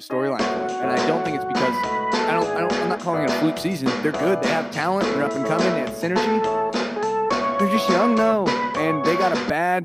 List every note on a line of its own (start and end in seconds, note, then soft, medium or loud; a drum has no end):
0.10 0.27 C#4 medium
0.10 0.27 D#4 medium
0.10 0.27 G#4 medium
0.10 0.27 D#5 medium
0.38 0.65 F#1 medium
0.38 0.64 A3 medium
0.38 0.64 E4 medium
0.38 0.64 F#4 medium
0.38 1.59 F#4 medium
0.38 0.64 C#5 medium
0.38 kick loud
0.38 snare loud
0.38 closed hi-hat medium
0.68 closed hi-hat medium
0.82 1.08 F#1 medium
0.82 1.40 A3 medium
0.82 1.40 E4 medium
0.82 1.41 F#4 medium
0.82 1.41 C#5 medium
0.96 snare loud
0.96 closed hi-hat loud
1.25 1.39 A1 medium
1.25 kick medium
1.25 closed hi-hat medium
1.41 1.53 F#1 medium
1.55 1.80 F#2 loud
1.55 2.15 B4 loud
1.55 snare loud
1.55 closed hi-hat medium
1.83 2.34 C#2 medium
1.83 2.33 A3 medium
1.83 2.33 E4 medium
1.83 2.33 F#4 medium
1.83 2.33 D#5 medium
1.83 kick medium
1.83 closed hi-hat medium
2.11 2.43 A4 loud
2.11 snare loud
2.11 closed hi-hat medium
2.40 2.92 G#1 loud
2.40 3.23 G#2 medium
2.40 2.98 B3 medium
2.40 2.98 E4 medium
2.40 2.99 G#4 medium
2.40 2.95 G#4 loud
2.40 2.99 D5 medium
2.40 closed hi-hat medium
2.70 kick loud
2.70 snare loud
2.70 closed hi-hat loud
2.99 closed hi-hat medium
3.12 3.39 G#1 medium
3.12 3.71 B3 medium
3.12 3.71 E4 medium
3.12 3.71 G#4 medium
3.12 3.71 D5 loud
3.27 snare loud
3.27 closed hi-hat loud
3.56 3.69 G#1 medium
3.56 kick medium
3.56 closed hi-hat medium
3.71 3.87 B1 medium
3.71 closed hi-hat medium
3.86 4.11 G#2 loud
3.86 snare loud
3.86 closed hi-hat medium
4.13 4.65 B1 loud
4.13 4.63 B3 medium
4.13 4.63 E4 medium
4.13 4.63 G#4 medium
4.13 4.21 C#5 medium
4.13 kick medium
4.13 closed hi-hat medium
4.20 4.67 D5 loud
4.43 snare loud
4.43 closed hi-hat medium
4.72 4.97 G#1 medium
4.72 snare soft
4.72 closed hi-hat medium
5.01 5.26 A1 loud
5.01 5.83 A2 medium
5.01 5.25 A3 medium
5.01 5.83 E4 medium
5.01 5.26 E4 medium
5.01 5.26 G#4 medium
5.01 5.26 C#5 medium
5.01 kick loud
5.01 snare loud
5.01 closed hi-hat medium
5.31 closed hi-hat medium
5.43 5.69 A1 medium
5.43 6.01 A3 medium
5.43 6.02 E4 medium
5.43 6.02 G#4 medium
5.43 6.02 C#5 medium
5.43 closed hi-hat medium
5.58 snare loud
5.58 closed hi-hat loud
5.87 6.00 C#2 medium
5.87 kick medium
5.87 closed hi-hat medium
6.01 6.14 A1 loud
6.01 closed hi-hat medium
6.15 6.41 A2 loud
6.15 6.69 A4 loud
6.15 snare loud
6.15 closed hi-hat medium
6.44 6.95 E2 loud
6.44 6.94 A3 medium
6.44 6.94 E4 medium
6.44 6.94 G#4 medium
6.44 6.95 C#5 medium
6.44 kick medium
6.44 closed hi-hat medium
6.73 snare loud
6.73 closed hi-hat medium
6.96 7.03 G#4 medium
7.02 7.28 C2 loud
7.02 7.29 A4 medium
7.02 closed hi-hat medium
7.30 7.56 C#2 medium
7.30 8.14 C#3 medium
7.30 7.56 B3 medium
7.30 7.56 E4 medium
7.30 7.56 G#4 medium
7.30 8.17 C#5 loud
7.30 7.56 C#5 medium
7.30 kick loud
7.30 snare loud
7.30 closed hi-hat medium
7.59 kick medium
7.59 closed hi-hat medium
7.74 8.00 C#2 medium
7.74 8.32 B3 medium
7.74 8.32 E4 medium
7.74 8.33 G#4 medium
7.74 8.33 C#5 medium
7.88 snare loud
7.88 closed hi-hat loud
8.16 8.30 E2 medium
8.16 8.31 C#5 loud
8.16 kick medium
8.16 closed hi-hat medium
8.31 8.44 C#2 medium
8.46 8.72 C#3 loud
8.46 8.74 B4 loud
8.46 snare loud
8.46 closed hi-hat medium
8.74 9.26 G#1 loud
8.74 9.25 B3 medium
8.74 9.25 E4 medium
8.74 9.26 G#4 medium
8.74 9.26 C#5 medium
8.74 9.30 C#5 medium
8.74 kick medium
8.74 closed hi-hat medium
9.04 snare medium
9.19 snare medium
9.33 9.50 F1 medium
9.33 snare loud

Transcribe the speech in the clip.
storyline for them, and I don't think it's because I don't, I don't, I'm not calling it a fluke season. They're good. They have talent. They're up and coming. They had synergy. They're just young, though, and they got a bad